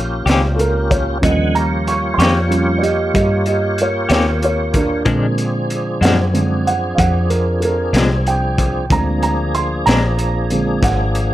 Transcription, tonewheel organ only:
0.00 1.18 A#3 medium
0.00 1.18 C#4 medium
0.00 1.18 F4 medium
0.00 1.19 G4 medium
1.23 1.55 D3 medium
1.23 1.55 B3 medium
1.23 1.55 F#5 medium
1.23 1.55 G#5 soft
1.55 5.03 A#3 medium
1.55 5.03 F4 medium
1.55 5.04 G4 medium
1.55 5.03 C#5 medium
5.05 8.86 F3 medium
5.05 8.86 C4 medium
5.05 8.85 D4 medium
5.05 8.86 G#4 medium
8.91 11.34 F3 medium
8.91 11.34 A#3 medium
8.91 11.34 D4 medium
8.91 11.34 G#4 medium

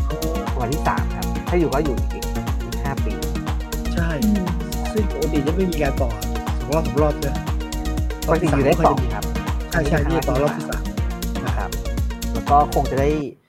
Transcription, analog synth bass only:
0.22 0.39 A#1 medium
0.72 0.89 A#1 medium
1.22 1.39 A#1 loud
1.72 1.81 G#1 medium
1.85 2.02 A#1 loud
2.22 2.39 G#1 medium
2.73 2.89 A#1 loud
3.22 3.39 A#1 loud
3.72 3.81 G#1 medium
3.85 4.02 A#1 loud
4.23 4.39 A#1 medium
4.72 4.89 A#1 medium
5.22 5.39 A#1 loud
5.72 5.81 G#1 medium
5.85 6.02 A#1 loud
6.22 6.39 A#1 medium
6.72 6.89 A#1 medium
7.22 7.39 A#1 loud
7.72 7.81 G#1 medium
7.85 8.02 A#1 loud
8.22 8.39 A#1 medium
8.72 8.89 A#1 medium
9.22 9.39 A#1 loud
9.72 9.81 G#1 medium
9.85 10.02 A#1 loud
10.23 10.39 A#1 loud
10.72 10.89 G#1 loud
11.23 11.39 A#1 loud
11.72 11.81 G#1 medium
11.85 12.02 A#1 medium
12.22 12.39 A#1 medium
12.73 12.89 A#1 medium

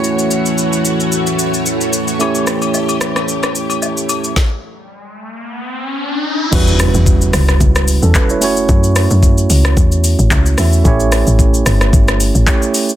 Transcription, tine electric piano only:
0.00 1.89 A3 medium
0.00 1.89 C#4 medium
0.00 1.89 E4 medium
0.00 1.90 F#4 medium
0.00 1.90 C#5 medium
2.19 4.32 A3 medium
2.19 4.32 C#4 medium
2.19 4.33 E4 medium
2.19 4.33 G4 medium
2.19 4.34 C#5 medium
6.51 8.37 G3 medium
6.51 7.85 C#4 medium
6.51 7.85 E4 medium
6.51 7.86 F#4 medium
6.51 7.86 B4 medium
8.03 8.15 C#4 medium
8.03 8.15 A4 medium
8.16 8.29 B4 medium
8.30 8.41 E4 medium
8.30 8.43 C#5 medium
8.41 10.53 A3 medium
8.41 10.54 C#4 medium
8.41 10.54 E4 medium
8.41 10.55 F#4 medium
8.41 10.55 C#5 medium
10.58 10.83 A3 medium
10.58 10.84 C#4 medium
10.58 10.85 E4 medium
10.58 10.86 F#4 medium
10.58 10.86 E5 medium
10.84 12.43 A3 medium
10.84 12.44 C#4 medium
10.84 12.44 E4 medium
10.84 12.45 G4 medium
10.84 12.45 C#5 medium
12.47 12.96 A3 medium
12.47 12.96 C#4 medium
12.47 12.96 E4 medium
12.47 12.96 G4 medium
12.47 12.96 C#5 medium

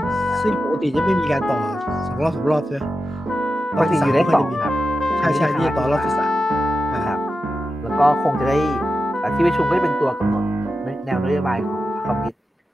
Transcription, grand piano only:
0.02 0.42 F#1 medium
0.47 0.80 A3 medium
0.47 0.81 B3 soft
0.47 0.81 C#4 medium
0.47 0.81 E4 medium
0.93 1.34 F#1 medium
1.40 1.73 A3 medium
1.40 1.73 B3 soft
1.40 1.73 C#4 soft
1.40 1.73 E4 medium
1.87 2.27 F#1 medium
2.34 2.66 A3 medium
2.34 2.66 B3 medium
2.34 2.66 C#4 medium
2.34 2.66 E4 medium
2.80 3.20 F#1 medium
3.26 3.58 A3 medium
3.26 3.58 B3 soft
3.26 3.58 C#4 soft
3.26 3.59 E4 medium
3.72 4.12 G2 medium
4.17 4.50 G3 soft
4.17 4.51 A3 soft
4.17 4.51 C4 soft
4.17 4.51 F4 medium
4.64 5.04 D2 medium
4.64 5.04 D3 medium
5.10 5.43 G3 soft
5.10 5.43 A3 soft
5.10 5.43 C4 soft
5.10 5.43 F4 medium
5.58 5.97 D2 medium
6.03 6.36 G3 medium
6.03 6.36 A3 soft
6.03 6.36 C4 medium
6.03 6.37 F4 medium
6.50 6.90 D2 medium
6.50 6.90 D3 medium
6.96 7.29 G3 medium
6.96 7.29 A3 soft
6.96 7.29 C4 soft
6.96 7.29 F4 medium
7.43 7.83 D2 medium
7.88 8.21 G3 medium
7.88 8.21 A3 soft
7.88 8.21 C4 soft
7.88 8.22 F4 medium
8.34 8.74 D2 medium
8.80 9.13 G3 medium
8.80 9.14 A3 soft
8.80 9.14 C4 soft
8.80 9.14 F4 medium
9.28 9.68 C#2 medium
9.74 10.06 B3 medium
9.74 10.06 C#4 soft
9.74 10.07 D4 soft
9.74 10.07 F4 medium
10.20 10.60 G#1 medium
10.20 10.60 G#2 medium
10.65 10.98 B3 medium
10.65 10.99 C#4 soft
10.65 10.99 D4 soft
10.65 10.99 F4 medium
11.11 11.52 F#2 medium
11.11 11.52 F#3 medium
11.58 11.91 G#3 medium
11.58 11.91 A3 soft
11.58 11.91 E4 soft
11.58 11.92 F#4 medium
12.04 12.29 C#2 medium
12.04 12.29 C#3 medium

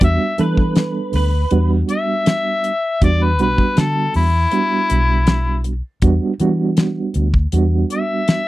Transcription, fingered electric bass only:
0.01 0.16 E2 medium
0.39 0.99 E3 medium
1.14 1.44 D2 medium
1.52 1.82 E2 medium
3.02 3.40 E2 medium
3.40 3.55 B1 loud
3.78 4.07 D3 medium
4.15 4.45 E2 medium
4.91 5.80 B1 medium
6.02 6.17 E2 medium
6.40 7.00 E3 medium
7.16 7.45 D2 medium
7.53 7.83 E2 medium

